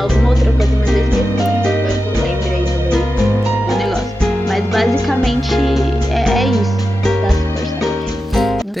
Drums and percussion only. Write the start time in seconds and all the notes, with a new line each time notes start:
0.09 kick, snare, shaker
0.35 snare, shaker
0.60 cross-stick, snare
0.86 kick, snare, shaker
1.12 kick, snare, shaker
1.38 cross-stick, snare, shaker
1.63 snare, shaker
1.89 kick, snare, shaker
2.15 kick, cross-stick, snare, shaker
2.41 snare, shaker
2.66 snare, shaker
2.91 kick, cross-stick, snare, shaker
3.17 kick, snare, shaker
3.44 snare, shaker
3.69 cross-stick, snare
3.94 kick, snare, shaker
4.20 kick, snare, shaker
4.46 snare, shaker
4.71 cross-stick, snare
4.97 kick, snare, shaker
5.23 kick, snare, shaker
5.49 cross-stick, snare, shaker
5.75 snare
6.00 kick, snare, shaker
6.26 kick, cross-stick, snare, shaker
6.51 snare, shaker
6.78 snare
7.03 kick, cross-stick, snare, shaker
7.29 kick, snare, shaker
7.55 snare, shaker
7.81 cross-stick, snare
8.07 kick, snare, shaker
8.32 kick, snare, shaker
8.58 snare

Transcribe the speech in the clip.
alguma outra coisa, mas eu esqueci. Espero que eu lembre aí no meio do negócio. Mas basicamente é, é isso tá super certinho. Nunca